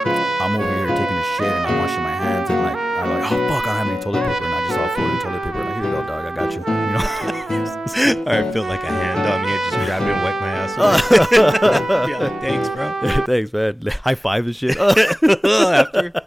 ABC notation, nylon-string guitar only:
X:1
M:6/8
L:1/8
Q:3/8=72
K:Bm
V:1 name="Nylon-string guitar"
[C,^E,^G,B,^E] z [E,G,B,E] [C,E,G,B,E] z [E,G,B,E] | [F,,C,F,^A,CF] z [F,A,CF] [F,,C,F,A,CF] z [F,A,CF] | [B,,F,B,DF] z [F,B,DF] [B,,F,B,DF] z [F,B,DF] | [K:Em] [E,,B,,E,G,EG] z [E,G,EG] [E,,B,,E,G,EG] z [E,G,EG] |
[A,,E,B,CE] z [E,B,CE] [A,,E,B,CE] z [E,B,CE] | [D,F,A,DF] z [F,A,DF] [D,F,A,DF] z [F,A,DF] | [G,,D,G,B,DG] z [G,B,DG] [G,,D,G,B,DG] z [G,B,DG] | [E,,B,,E,G,DG] z [E,G,DG] [E,,B,,E,G,DG] z [E,G,DG] |]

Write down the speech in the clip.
I'm over here taking a shit and I'm washing my hands and like I like oh fuck I don't have any toilet paper and I just saw a floating toilet paper like here you go dog I got you you know I felt like a hand on me. I just grab it and wipe my ass with it. Be like, thanks, bro. thanks man high five and shit After.